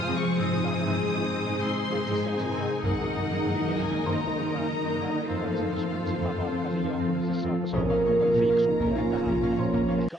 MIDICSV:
0, 0, Header, 1, 13, 480
1, 0, Start_track
1, 0, Tempo, 612245
1, 303, Time_signature, 4, 2, 24, 8
1, 7907, End_track
2, 0, Start_track
2, 0, Title_t, "Felt piano"
2, 0, Program_c, 0, 0
2, 0, Control_c, 0, 64, 127
2, 0, Note_on_c, 0, 89, 48
2, 317, Control_c, 0, 64, 0
2, 458, Control_c, 0, 64, 127
2, 1232, Note_off_c, 0, 89, 0
2, 2238, Control_c, 0, 64, 0
2, 2388, Control_c, 0, 64, 127
2, 3184, Note_on_c, 0, 84, 42
2, 3188, Note_on_c, 0, 72, 34
2, 4157, Control_c, 0, 64, 0
2, 4278, Control_c, 0, 64, 127
2, 4592, Note_off_c, 0, 84, 0
2, 4594, Note_off_c, 0, 72, 0
2, 6067, Note_on_c, 0, 87, 40
2, 6079, Control_c, 0, 64, 0
2, 6193, Control_c, 0, 64, 127
2, 7474, Note_off_c, 0, 87, 0
2, 7520, Note_on_c, 0, 84, 35
2, 7524, Note_on_c, 0, 72, 34
2, 7907, Note_off_c, 0, 72, 0
2, 7907, Note_off_c, 0, 84, 0
2, 7907, End_track
3, 0, Start_track
3, 0, Title_t, "Violin section"
3, 0, Program_c, 1, 48
3, 0, Note_on_c, 1, 87, 78
3, 139, Note_off_c, 1, 87, 0
3, 141, Note_on_c, 1, 85, 77
3, 294, Note_on_c, 1, 87, 77
3, 302, Note_off_c, 1, 85, 0
3, 1239, Note_off_c, 1, 87, 0
3, 1258, Note_on_c, 1, 84, 70
3, 1739, Note_on_c, 1, 80, 76
3, 1740, Note_off_c, 1, 84, 0
3, 2221, Note_off_c, 1, 80, 0
3, 2226, Note_on_c, 1, 78, 74
3, 2930, Note_off_c, 1, 78, 0
3, 2946, Note_on_c, 1, 80, 66
3, 3184, Note_off_c, 1, 80, 0
3, 3196, Note_on_c, 1, 82, 59
3, 4140, Note_on_c, 1, 77, 55
3, 4149, Note_off_c, 1, 82, 0
3, 5790, Note_off_c, 1, 77, 0
3, 6063, Note_on_c, 1, 82, 45
3, 7907, Note_off_c, 1, 82, 0
3, 7907, End_track
4, 0, Start_track
4, 0, Title_t, "Violin section"
4, 0, Program_c, 2, 48
4, 0, Note_on_c, 2, 68, 68
4, 0, Note_on_c, 2, 72, 60
4, 2194, Note_off_c, 2, 68, 0
4, 2227, Note_on_c, 2, 75, 55
4, 2229, Note_off_c, 2, 72, 0
4, 2232, Note_on_c, 2, 70, 58
4, 4114, Note_off_c, 2, 75, 0
4, 4116, Note_off_c, 2, 70, 0
4, 4135, Note_on_c, 2, 72, 43
4, 4140, Note_on_c, 2, 69, 48
4, 5873, Note_off_c, 2, 69, 0
4, 5902, Note_off_c, 2, 72, 0
4, 6063, Note_on_c, 2, 70, 51
4, 6111, Note_off_c, 2, 70, 0
4, 6190, Note_on_c, 2, 77, 34
4, 6236, Note_off_c, 2, 77, 0
4, 6312, Note_on_c, 2, 73, 40
4, 6358, Note_off_c, 2, 73, 0
4, 6432, Note_on_c, 2, 77, 37
4, 6478, Note_off_c, 2, 77, 0
4, 6545, Note_on_c, 2, 70, 46
4, 6593, Note_off_c, 2, 70, 0
4, 6661, Note_on_c, 2, 77, 35
4, 6709, Note_off_c, 2, 77, 0
4, 6895, Note_on_c, 2, 70, 59
4, 6945, Note_off_c, 2, 70, 0
4, 7023, Note_on_c, 2, 77, 40
4, 7071, Note_off_c, 2, 77, 0
4, 7143, Note_on_c, 2, 73, 38
4, 7191, Note_off_c, 2, 73, 0
4, 7259, Note_on_c, 2, 70, 58
4, 7308, Note_off_c, 2, 70, 0
4, 7386, Note_on_c, 2, 77, 45
4, 7433, Note_off_c, 2, 77, 0
4, 7498, Note_on_c, 2, 73, 44
4, 7547, Note_off_c, 2, 73, 0
4, 7620, Note_on_c, 2, 70, 47
4, 7668, Note_off_c, 2, 70, 0
4, 7747, Note_on_c, 2, 77, 40
4, 7794, Note_off_c, 2, 77, 0
4, 7907, End_track
5, 0, Start_track
5, 0, Title_t, "French horn section"
5, 0, Program_c, 3, 60
5, 6068, Note_on_c, 3, 70, 73
5, 6754, Note_off_c, 3, 70, 0
5, 6779, Note_on_c, 3, 63, 64
5, 7021, Note_off_c, 3, 63, 0
5, 7022, Note_on_c, 3, 65, 59
5, 7501, Note_on_c, 3, 61, 73
5, 7502, Note_off_c, 3, 65, 0
5, 7907, Note_off_c, 3, 61, 0
5, 7907, End_track
6, 0, Start_track
6, 0, Title_t, "Ambient pad"
6, 0, Program_c, 4, 92
6, 0, Note_on_c, 4, 48, 67
6, 0, Note_on_c, 4, 53, 73
6, 0, Note_on_c, 4, 65, 62
6, 0, Note_on_c, 4, 68, 72
6, 299, Note_off_c, 4, 53, 0
6, 306, Note_off_c, 4, 65, 0
6, 307, Note_on_c, 4, 63, 73
6, 309, Note_on_c, 4, 56, 65
6, 2220, Note_on_c, 4, 54, 66
6, 2221, Note_on_c, 4, 58, 61
6, 2222, Note_on_c, 4, 70, 70
6, 2225, Note_off_c, 4, 48, 0
6, 2225, Note_off_c, 4, 68, 0
6, 2226, Note_off_c, 4, 56, 0
6, 4136, Note_on_c, 4, 69, 66
6, 4137, Note_on_c, 4, 65, 63
6, 4139, Note_on_c, 4, 60, 61
6, 4141, Note_off_c, 4, 54, 0
6, 4142, Note_off_c, 4, 58, 0
6, 4142, Note_off_c, 4, 70, 0
6, 4143, Note_on_c, 4, 53, 66
6, 4145, Note_off_c, 4, 63, 0
6, 6048, Note_off_c, 4, 53, 0
6, 6054, Note_off_c, 4, 65, 0
6, 6057, Note_on_c, 4, 53, 69
6, 6059, Note_off_c, 4, 69, 0
6, 6060, Note_on_c, 4, 70, 69
6, 6061, Note_off_c, 4, 60, 0
6, 6063, Note_on_c, 4, 65, 65
6, 6065, Note_on_c, 4, 61, 63
6, 7907, Note_off_c, 4, 53, 0
6, 7907, Note_off_c, 4, 61, 0
6, 7907, Note_off_c, 4, 65, 0
6, 7907, Note_off_c, 4, 70, 0
6, 7907, End_track
7, 0, Start_track
7, 0, Title_t, "Viola section"
7, 0, Program_c, 5, 48
7, 0, Note_on_c, 5, 65, 53
7, 62, Note_on_c, 5, 60, 64
7, 110, Note_off_c, 5, 60, 0
7, 301, Note_on_c, 5, 60, 63
7, 303, Note_off_c, 5, 65, 0
7, 303, Note_on_c, 5, 63, 53
7, 350, Note_off_c, 5, 60, 0
7, 424, Note_on_c, 5, 56, 42
7, 472, Note_off_c, 5, 56, 0
7, 545, Note_on_c, 5, 51, 44
7, 593, Note_off_c, 5, 51, 0
7, 655, Note_on_c, 5, 60, 66
7, 705, Note_off_c, 5, 60, 0
7, 777, Note_on_c, 5, 56, 52
7, 826, Note_off_c, 5, 56, 0
7, 898, Note_on_c, 5, 51, 42
7, 947, Note_off_c, 5, 51, 0
7, 1016, Note_on_c, 5, 60, 66
7, 1065, Note_off_c, 5, 60, 0
7, 1143, Note_on_c, 5, 56, 39
7, 1191, Note_off_c, 5, 56, 0
7, 1264, Note_on_c, 5, 60, 61
7, 1312, Note_off_c, 5, 60, 0
7, 1501, Note_on_c, 5, 51, 50
7, 1549, Note_off_c, 5, 51, 0
7, 1626, Note_on_c, 5, 60, 65
7, 1673, Note_off_c, 5, 60, 0
7, 1868, Note_on_c, 5, 51, 50
7, 1915, Note_off_c, 5, 51, 0
7, 1982, Note_on_c, 5, 60, 54
7, 2030, Note_off_c, 5, 60, 0
7, 2226, Note_on_c, 5, 58, 50
7, 2274, Note_off_c, 5, 58, 0
7, 2347, Note_on_c, 5, 54, 38
7, 2394, Note_off_c, 5, 54, 0
7, 2465, Note_on_c, 5, 51, 41
7, 2513, Note_off_c, 5, 51, 0
7, 2584, Note_on_c, 5, 58, 51
7, 2632, Note_off_c, 5, 58, 0
7, 2704, Note_on_c, 5, 54, 37
7, 2752, Note_off_c, 5, 54, 0
7, 2827, Note_on_c, 5, 51, 36
7, 2874, Note_off_c, 5, 51, 0
7, 2949, Note_on_c, 5, 58, 55
7, 2996, Note_off_c, 5, 58, 0
7, 3067, Note_on_c, 5, 54, 40
7, 3114, Note_off_c, 5, 54, 0
7, 3191, Note_on_c, 5, 58, 55
7, 3237, Note_off_c, 5, 58, 0
7, 3427, Note_on_c, 5, 51, 44
7, 3475, Note_off_c, 5, 51, 0
7, 3548, Note_on_c, 5, 58, 45
7, 3595, Note_off_c, 5, 58, 0
7, 3795, Note_on_c, 5, 51, 38
7, 3840, Note_off_c, 5, 51, 0
7, 3913, Note_on_c, 5, 58, 49
7, 3959, Note_off_c, 5, 58, 0
7, 4111, Note_off_c, 5, 63, 0
7, 4152, Note_on_c, 5, 65, 40
7, 4153, Note_on_c, 5, 60, 44
7, 4199, Note_off_c, 5, 60, 0
7, 4273, Note_on_c, 5, 57, 26
7, 4319, Note_off_c, 5, 57, 0
7, 4391, Note_on_c, 5, 53, 29
7, 4438, Note_off_c, 5, 53, 0
7, 4513, Note_on_c, 5, 60, 41
7, 4559, Note_off_c, 5, 60, 0
7, 4632, Note_on_c, 5, 57, 37
7, 4678, Note_off_c, 5, 57, 0
7, 4760, Note_on_c, 5, 53, 26
7, 4805, Note_off_c, 5, 53, 0
7, 4877, Note_on_c, 5, 60, 48
7, 4922, Note_off_c, 5, 60, 0
7, 4999, Note_on_c, 5, 57, 29
7, 5044, Note_off_c, 5, 57, 0
7, 5117, Note_on_c, 5, 60, 38
7, 5162, Note_off_c, 5, 60, 0
7, 5354, Note_on_c, 5, 53, 42
7, 5400, Note_off_c, 5, 53, 0
7, 5473, Note_on_c, 5, 60, 48
7, 5519, Note_off_c, 5, 60, 0
7, 5708, Note_on_c, 5, 53, 39
7, 5755, Note_off_c, 5, 53, 0
7, 5831, Note_on_c, 5, 60, 41
7, 5877, Note_off_c, 5, 60, 0
7, 5879, Note_off_c, 5, 65, 0
7, 6067, Note_on_c, 5, 61, 56
7, 6114, Note_off_c, 5, 61, 0
7, 6188, Note_on_c, 5, 61, 36
7, 6235, Note_off_c, 5, 61, 0
7, 6315, Note_on_c, 5, 61, 39
7, 6360, Note_off_c, 5, 61, 0
7, 6434, Note_on_c, 5, 61, 39
7, 6480, Note_off_c, 5, 61, 0
7, 6544, Note_on_c, 5, 61, 56
7, 6592, Note_off_c, 5, 61, 0
7, 6665, Note_on_c, 5, 61, 39
7, 6712, Note_off_c, 5, 61, 0
7, 6904, Note_on_c, 5, 61, 46
7, 6952, Note_off_c, 5, 61, 0
7, 7027, Note_on_c, 5, 61, 41
7, 7074, Note_off_c, 5, 61, 0
7, 7147, Note_on_c, 5, 61, 39
7, 7195, Note_off_c, 5, 61, 0
7, 7262, Note_on_c, 5, 61, 57
7, 7310, Note_off_c, 5, 61, 0
7, 7388, Note_on_c, 5, 61, 43
7, 7435, Note_off_c, 5, 61, 0
7, 7508, Note_on_c, 5, 61, 37
7, 7555, Note_off_c, 5, 61, 0
7, 7627, Note_on_c, 5, 61, 57
7, 7674, Note_off_c, 5, 61, 0
7, 7747, Note_on_c, 5, 61, 46
7, 7794, Note_off_c, 5, 61, 0
7, 7907, End_track
8, 0, Start_track
8, 0, Title_t, "Synth pluck"
8, 0, Program_c, 6, 84
8, 61, Note_on_c, 6, 53, 79
8, 134, Note_off_c, 6, 53, 0
8, 297, Note_on_c, 6, 56, 73
8, 371, Note_off_c, 6, 56, 0
8, 424, Note_on_c, 6, 60, 55
8, 496, Note_off_c, 6, 60, 0
8, 543, Note_on_c, 6, 60, 47
8, 615, Note_off_c, 6, 60, 0
8, 663, Note_on_c, 6, 56, 74
8, 735, Note_off_c, 6, 56, 0
8, 906, Note_on_c, 6, 60, 51
8, 977, Note_off_c, 6, 60, 0
8, 1024, Note_on_c, 6, 56, 69
8, 1095, Note_off_c, 6, 56, 0
8, 1144, Note_on_c, 6, 63, 57
8, 1216, Note_off_c, 6, 63, 0
8, 1267, Note_on_c, 6, 56, 68
8, 1338, Note_off_c, 6, 56, 0
8, 1507, Note_on_c, 6, 68, 57
8, 1578, Note_off_c, 6, 68, 0
8, 1618, Note_on_c, 6, 56, 74
8, 1692, Note_off_c, 6, 56, 0
8, 1859, Note_on_c, 6, 60, 58
8, 1932, Note_off_c, 6, 60, 0
8, 1980, Note_on_c, 6, 56, 71
8, 2053, Note_off_c, 6, 56, 0
8, 2226, Note_on_c, 6, 51, 66
8, 2297, Note_off_c, 6, 51, 0
8, 2343, Note_on_c, 6, 54, 50
8, 2415, Note_off_c, 6, 54, 0
8, 2465, Note_on_c, 6, 54, 50
8, 2536, Note_off_c, 6, 54, 0
8, 2587, Note_on_c, 6, 51, 75
8, 2658, Note_off_c, 6, 51, 0
8, 2700, Note_on_c, 6, 58, 53
8, 2773, Note_off_c, 6, 58, 0
8, 2819, Note_on_c, 6, 54, 50
8, 2892, Note_off_c, 6, 54, 0
8, 2941, Note_on_c, 6, 51, 68
8, 3014, Note_off_c, 6, 51, 0
8, 3061, Note_on_c, 6, 58, 53
8, 3134, Note_off_c, 6, 58, 0
8, 3176, Note_on_c, 6, 51, 69
8, 3250, Note_off_c, 6, 51, 0
8, 3419, Note_on_c, 6, 63, 60
8, 3492, Note_off_c, 6, 63, 0
8, 3537, Note_on_c, 6, 51, 64
8, 3611, Note_off_c, 6, 51, 0
8, 3779, Note_on_c, 6, 54, 55
8, 3852, Note_off_c, 6, 54, 0
8, 3903, Note_on_c, 6, 51, 75
8, 3975, Note_off_c, 6, 51, 0
8, 4143, Note_on_c, 6, 53, 70
8, 4215, Note_off_c, 6, 53, 0
8, 4266, Note_on_c, 6, 57, 50
8, 4337, Note_off_c, 6, 57, 0
8, 4383, Note_on_c, 6, 57, 46
8, 4455, Note_off_c, 6, 57, 0
8, 4500, Note_on_c, 6, 53, 66
8, 4573, Note_off_c, 6, 53, 0
8, 4625, Note_on_c, 6, 60, 54
8, 4696, Note_off_c, 6, 60, 0
8, 4742, Note_on_c, 6, 57, 47
8, 4814, Note_off_c, 6, 57, 0
8, 4862, Note_on_c, 6, 53, 59
8, 4934, Note_off_c, 6, 53, 0
8, 4985, Note_on_c, 6, 60, 56
8, 5056, Note_off_c, 6, 60, 0
8, 5106, Note_on_c, 6, 53, 68
8, 5177, Note_off_c, 6, 53, 0
8, 5346, Note_on_c, 6, 65, 52
8, 5417, Note_off_c, 6, 65, 0
8, 5462, Note_on_c, 6, 53, 66
8, 5534, Note_off_c, 6, 53, 0
8, 5706, Note_on_c, 6, 57, 51
8, 5777, Note_off_c, 6, 57, 0
8, 5821, Note_on_c, 6, 53, 69
8, 5894, Note_off_c, 6, 53, 0
8, 6064, Note_on_c, 6, 58, 74
8, 6136, Note_off_c, 6, 58, 0
8, 6184, Note_on_c, 6, 70, 54
8, 6256, Note_off_c, 6, 70, 0
8, 6308, Note_on_c, 6, 65, 51
8, 6378, Note_off_c, 6, 65, 0
8, 6429, Note_on_c, 6, 70, 53
8, 6499, Note_off_c, 6, 70, 0
8, 6544, Note_on_c, 6, 58, 76
8, 6616, Note_off_c, 6, 58, 0
8, 6667, Note_on_c, 6, 65, 52
8, 6738, Note_off_c, 6, 65, 0
8, 6907, Note_on_c, 6, 58, 73
8, 6978, Note_off_c, 6, 58, 0
8, 7026, Note_on_c, 6, 65, 51
8, 7097, Note_off_c, 6, 65, 0
8, 7147, Note_on_c, 6, 65, 55
8, 7218, Note_off_c, 6, 65, 0
8, 7264, Note_on_c, 6, 58, 81
8, 7336, Note_off_c, 6, 58, 0
8, 7388, Note_on_c, 6, 61, 53
8, 7458, Note_off_c, 6, 61, 0
8, 7509, Note_on_c, 6, 61, 49
8, 7579, Note_off_c, 6, 61, 0
8, 7630, Note_on_c, 6, 58, 85
8, 7700, Note_off_c, 6, 58, 0
8, 7907, End_track
9, 0, Start_track
9, 0, Title_t, "Trombone section"
9, 0, Program_c, 7, 61
9, 6068, Note_on_c, 7, 53, 51
9, 6072, Note_on_c, 7, 61, 48
9, 6234, Note_off_c, 7, 53, 0
9, 6236, Note_off_c, 7, 61, 0
9, 7019, Note_on_c, 7, 53, 52
9, 7019, Note_on_c, 7, 61, 55
9, 7188, Note_off_c, 7, 53, 0
9, 7188, Note_off_c, 7, 61, 0
9, 7907, End_track
10, 0, Start_track
10, 0, Title_t, "Cello section"
10, 0, Program_c, 8, 48
10, 63, Note_on_c, 8, 41, 68
10, 111, Note_off_c, 8, 41, 0
10, 304, Note_on_c, 8, 44, 61
10, 352, Note_off_c, 8, 44, 0
10, 431, Note_on_c, 8, 44, 50
10, 478, Note_off_c, 8, 44, 0
10, 551, Note_on_c, 8, 44, 43
10, 597, Note_off_c, 8, 44, 0
10, 664, Note_on_c, 8, 44, 61
10, 712, Note_off_c, 8, 44, 0
10, 789, Note_on_c, 8, 44, 41
10, 836, Note_off_c, 8, 44, 0
10, 908, Note_on_c, 8, 44, 41
10, 955, Note_off_c, 8, 44, 0
10, 1025, Note_on_c, 8, 44, 67
10, 1073, Note_off_c, 8, 44, 0
10, 1144, Note_on_c, 8, 44, 48
10, 1192, Note_off_c, 8, 44, 0
10, 1260, Note_on_c, 8, 44, 67
10, 1309, Note_off_c, 8, 44, 0
10, 1509, Note_on_c, 8, 44, 46
10, 1556, Note_off_c, 8, 44, 0
10, 1627, Note_on_c, 8, 44, 69
10, 1674, Note_off_c, 8, 44, 0
10, 1866, Note_on_c, 8, 44, 49
10, 1913, Note_off_c, 8, 44, 0
10, 1983, Note_on_c, 8, 44, 63
10, 2031, Note_off_c, 8, 44, 0
10, 2226, Note_on_c, 8, 42, 56
10, 2274, Note_off_c, 8, 42, 0
10, 2346, Note_on_c, 8, 42, 43
10, 2393, Note_off_c, 8, 42, 0
10, 2471, Note_on_c, 8, 42, 42
10, 2517, Note_off_c, 8, 42, 0
10, 2586, Note_on_c, 8, 42, 58
10, 2634, Note_off_c, 8, 42, 0
10, 2709, Note_on_c, 8, 42, 34
10, 2756, Note_off_c, 8, 42, 0
10, 2826, Note_on_c, 8, 42, 39
10, 2873, Note_off_c, 8, 42, 0
10, 2941, Note_on_c, 8, 42, 57
10, 2990, Note_off_c, 8, 42, 0
10, 3058, Note_on_c, 8, 42, 39
10, 3107, Note_off_c, 8, 42, 0
10, 3178, Note_on_c, 8, 42, 54
10, 3227, Note_off_c, 8, 42, 0
10, 3417, Note_on_c, 8, 42, 36
10, 3466, Note_off_c, 8, 42, 0
10, 3537, Note_on_c, 8, 42, 53
10, 3586, Note_off_c, 8, 42, 0
10, 3788, Note_on_c, 8, 42, 38
10, 3835, Note_off_c, 8, 42, 0
10, 3909, Note_on_c, 8, 42, 51
10, 3956, Note_off_c, 8, 42, 0
10, 4150, Note_on_c, 8, 41, 44
10, 4197, Note_off_c, 8, 41, 0
10, 4273, Note_on_c, 8, 41, 35
10, 4319, Note_off_c, 8, 41, 0
10, 4394, Note_on_c, 8, 41, 30
10, 4440, Note_off_c, 8, 41, 0
10, 4512, Note_on_c, 8, 41, 44
10, 4558, Note_off_c, 8, 41, 0
10, 4631, Note_on_c, 8, 41, 31
10, 4678, Note_off_c, 8, 41, 0
10, 4752, Note_on_c, 8, 41, 34
10, 4798, Note_off_c, 8, 41, 0
10, 4867, Note_on_c, 8, 41, 47
10, 4914, Note_off_c, 8, 41, 0
10, 4991, Note_on_c, 8, 41, 30
10, 5037, Note_off_c, 8, 41, 0
10, 5102, Note_on_c, 8, 41, 47
10, 5150, Note_off_c, 8, 41, 0
10, 5351, Note_on_c, 8, 41, 34
10, 5398, Note_off_c, 8, 41, 0
10, 5470, Note_on_c, 8, 41, 52
10, 5517, Note_off_c, 8, 41, 0
10, 5710, Note_on_c, 8, 41, 35
10, 5757, Note_off_c, 8, 41, 0
10, 5830, Note_on_c, 8, 41, 45
10, 5877, Note_off_c, 8, 41, 0
10, 6079, Note_on_c, 8, 46, 50
10, 6124, Note_off_c, 8, 46, 0
10, 6190, Note_on_c, 8, 46, 46
10, 6237, Note_off_c, 8, 46, 0
10, 6314, Note_on_c, 8, 46, 38
10, 6360, Note_off_c, 8, 46, 0
10, 6428, Note_on_c, 8, 46, 37
10, 6475, Note_off_c, 8, 46, 0
10, 6541, Note_on_c, 8, 46, 50
10, 6589, Note_off_c, 8, 46, 0
10, 6664, Note_on_c, 8, 46, 36
10, 6712, Note_off_c, 8, 46, 0
10, 6907, Note_on_c, 8, 46, 54
10, 6954, Note_off_c, 8, 46, 0
10, 7026, Note_on_c, 8, 46, 44
10, 7073, Note_off_c, 8, 46, 0
10, 7146, Note_on_c, 8, 46, 40
10, 7193, Note_off_c, 8, 46, 0
10, 7268, Note_on_c, 8, 46, 59
10, 7315, Note_off_c, 8, 46, 0
10, 7381, Note_on_c, 8, 46, 42
10, 7429, Note_off_c, 8, 46, 0
10, 7500, Note_on_c, 8, 46, 40
10, 7549, Note_off_c, 8, 46, 0
10, 7619, Note_on_c, 8, 46, 60
10, 7668, Note_off_c, 8, 46, 0
10, 7746, Note_on_c, 8, 46, 43
10, 7794, Note_off_c, 8, 46, 0
10, 7907, End_track
11, 0, Start_track
11, 0, Title_t, "Double bass section"
11, 0, Program_c, 10, 48
11, 6068, Note_on_c, 10, 34, 51
11, 6115, Note_off_c, 10, 34, 0
11, 6304, Note_on_c, 10, 34, 41
11, 6351, Note_off_c, 10, 34, 0
11, 6546, Note_on_c, 10, 34, 53
11, 6593, Note_off_c, 10, 34, 0
11, 7032, Note_on_c, 10, 34, 36
11, 7078, Note_off_c, 10, 34, 0
11, 7268, Note_on_c, 10, 34, 63
11, 7315, Note_off_c, 10, 34, 0
11, 7511, Note_on_c, 10, 34, 42
11, 7558, Note_off_c, 10, 34, 0
11, 7745, Note_on_c, 10, 34, 37
11, 7792, Note_off_c, 10, 34, 0
11, 7907, End_track
12, 0, Start_track
12, 0, Title_t, "Tuba"
12, 0, Program_c, 11, 58
12, 6061, Note_on_c, 11, 34, 54
12, 6109, Note_off_c, 11, 34, 0
12, 6308, Note_on_c, 11, 34, 40
12, 6355, Note_off_c, 11, 34, 0
12, 6550, Note_on_c, 11, 34, 49
12, 6596, Note_off_c, 11, 34, 0
12, 7027, Note_on_c, 11, 34, 43
12, 7074, Note_off_c, 11, 34, 0
12, 7265, Note_on_c, 11, 34, 47
12, 7312, Note_off_c, 11, 34, 0
12, 7502, Note_on_c, 11, 34, 40
12, 7550, Note_off_c, 11, 34, 0
12, 7747, Note_on_c, 11, 34, 41
12, 7794, Note_off_c, 11, 34, 0
12, 7907, End_track
13, 0, Start_track
13, 0, Title_t, "Taiko and cinematic ensemble drums"
13, 2219, Note_on_c, 9, 41, 60
13, 2297, Note_off_c, 9, 41, 0
13, 2941, Note_on_c, 9, 41, 35
13, 3019, Note_off_c, 9, 41, 0
13, 6060, Note_on_c, 9, 41, 88
13, 6139, Note_off_c, 9, 41, 0
13, 6900, Note_on_c, 9, 41, 73
13, 6978, Note_off_c, 9, 41, 0
13, 7261, Note_on_c, 9, 41, 58
13, 7339, Note_off_c, 9, 41, 0
13, 7621, Note_on_c, 9, 41, 72
13, 7699, Note_off_c, 9, 41, 0
13, 7907, End_track
0, 0, End_of_file